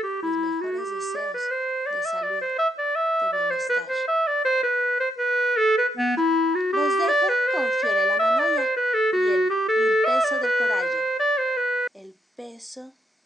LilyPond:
\new Staff \with { instrumentName = "Clarinet" } { \time 4/4 \key b \phrygian \tempo 4 = 81 g'16 e'8 fis'16 g'8 d''16 b'16 c''8 d''16 e''16 d''16 c''16 e''16 d''16 | e''8 d''16 c''16 b'16 c''16 e''16 d''16 c''16 b'8 c''16 b'8 a'16 b'16 | b16 e'8 fis'16 g'8 d''16 b'16 c''8 d''8 e''16 d''16 c''16 b'16 | a'16 fis'8 g'16 a'8 e''16 d''16 b'8 c''8 d''16 c''16 b'8 | }